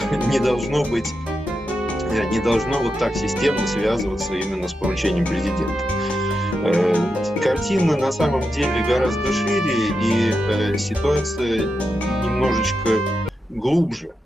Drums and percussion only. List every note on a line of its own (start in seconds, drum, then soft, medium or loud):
0.01 high bongo soft
0.01 claves medium
0.01 maracas medium
0.21 high bongo medium
0.21 maracas medium
0.42 high bongo soft
0.42 maracas soft
0.63 high bongo medium
0.63 claves medium
0.63 maracas soft
0.84 maracas medium
1.05 high bongo medium
1.05 claves medium
1.05 maracas medium
1.26 high bongo soft
1.26 maracas soft
1.47 high bongo soft
1.47 low bongo medium
1.47 maracas soft
1.68 high bongo soft
1.68 maracas medium
1.89 high bongo medium
1.89 claves medium
1.89 maracas medium
2.10 high bongo soft
2.10 maracas soft
2.31 high bongo medium
2.31 maracas soft
2.52 claves medium
2.52 maracas medium
2.73 high bongo medium
2.73 maracas medium
2.94 high bongo soft
2.94 maracas soft
3.16 high bongo soft
3.16 low bongo medium
3.16 maracas soft
3.36 high bongo soft
3.36 claves medium
3.36 maracas medium
3.57 high bongo medium
3.57 maracas medium
3.79 high bongo soft
3.79 maracas soft
4.00 high bongo medium
4.00 claves medium
4.00 maracas soft
4.21 maracas medium
4.41 high bongo medium
4.41 claves medium
4.41 maracas medium
4.62 high bongo soft
4.62 maracas soft
4.84 high bongo soft
4.84 low bongo medium
4.84 maracas soft
5.04 high bongo soft
5.04 maracas medium
5.26 high bongo medium
5.26 claves medium
5.26 maracas medium
5.47 high bongo soft
5.47 maracas soft
5.68 high bongo medium
5.68 maracas soft
5.89 claves medium
5.89 maracas medium
6.10 high bongo medium
6.10 maracas medium
6.31 high bongo soft
6.31 maracas soft
6.52 high bongo soft
6.52 low bongo medium
6.52 maracas soft
6.73 high bongo soft
6.73 claves medium
6.73 maracas medium
6.94 high bongo medium
6.94 maracas medium
7.15 high bongo soft
7.15 maracas soft
7.36 high bongo medium
7.36 claves medium
7.36 maracas soft
7.57 maracas medium
7.78 high bongo medium
7.78 claves medium
7.78 maracas medium
8.00 high bongo soft
8.00 maracas soft
8.20 high bongo soft
8.20 low bongo medium
8.20 maracas soft
8.41 high bongo soft
8.41 maracas medium
8.63 high bongo medium
8.63 claves medium
8.63 maracas medium
8.84 high bongo soft
8.84 maracas soft
9.05 high bongo medium
9.05 maracas soft
9.26 claves medium
9.26 maracas medium
9.47 high bongo medium
9.47 maracas medium
9.68 high bongo soft
9.68 maracas soft
9.89 high bongo soft
9.89 low bongo medium
9.89 maracas soft
10.10 high bongo soft
10.10 claves medium
10.10 maracas medium
10.32 high bongo medium
10.32 maracas medium
10.53 high bongo soft
10.53 maracas soft
10.74 high bongo medium
10.74 claves medium
10.74 maracas soft
10.96 maracas medium
11.16 high bongo medium
11.16 claves medium
11.16 maracas medium
11.37 high bongo soft
11.37 maracas soft
11.58 high bongo soft
11.58 low bongo medium
11.58 maracas soft
11.80 high bongo soft
11.80 maracas medium
12.01 high bongo medium
12.01 claves medium
12.01 maracas medium
12.22 high bongo soft
12.22 maracas soft
12.44 high bongo medium
12.44 maracas soft
12.64 claves medium
12.64 maracas medium
12.86 high bongo medium
12.86 maracas medium
13.07 high bongo soft
13.07 maracas soft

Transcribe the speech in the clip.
не должно быть э, не должно вот так системно связываться именно с поручением президента. Э, картина на самом деле гораздо шире, и э, ситуация немножечко глубже.